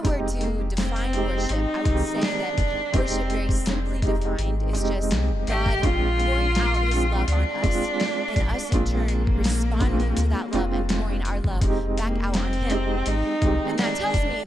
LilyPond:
<<
  \new Staff \with { instrumentName = "Cello" } { \time 4/4 \key f \dorian \tempo 4 = 83 r8 bes8 c'4 ees'4 d'4 | c'4 r2 r8 g'8 | f'2 d'2 | bes2.~ bes8 r8 |
r8 bes8 c'4 ees'4 d'4 | }
  \new Staff \with { instrumentName = "Felt piano" } { \time 4/4 \key f \dorian <aes c' ees' g'>4. <aes c' ees' g'>4 <ees aes c' g'>4. | <aes c' ees' g'>4. <aes c' ees' g'>4 <aes c' ees' g'>4. | <aes c' d' f'>4. <aes c' d' f'>4 <aes c' d' f'>4. | <aes c' d' f'>4. <aes c' d' f'>4 <aes c' d' f'>4. |
<aes c' ees' g'>4. <aes c' ees' g'>4 <ees aes c' g'>4. | }
  \new Staff \with { instrumentName = "Sub bass" } { \clef bass \time 4/4 \key f \dorian f,,2 aes,,16 r16 c,16 r8. f,,16 r16 | f,,2 aes,,8 f,,8 c,16 f,,16 aes,,8 | bes,,2 d,16 r16 f,,16 r8. bes,,16 r16 | bes,,2 d,16 r16 f,,4~ f,,16 aes,,16 |
f,,2 aes,,16 r16 c,16 r8. f,,16 r16 | }
  \new DrumStaff \with { instrumentName = "Drums" } \drummode { \time 4/4 <hh bd>8 hh8 <hh sn>16 hh16 hh8 hh8 <hh bd>8 <hho sn>8 <hh bd>8 | <hh bd>8 hh16 bd16 <hh sn>8 <hh bd>16 hh16 hh8 hh8 <hh sn>8 hh16 bd16 | <hh bd>8 hh8 <hh sn>16 hh16 hh8 hh8 <hh bd>8 <hho sn>8 <hh bd>8 | <hh bd>8 hh16 bd16 <hh sn>8 <hh bd>16 hh16 hh8 hh8 <hh sn>8 hh16 bd16 |
<hh bd>8 hh8 <hh sn>16 hh16 hh8 hh8 <hh bd>8 <hho sn>8 <hh bd>8 | }
>>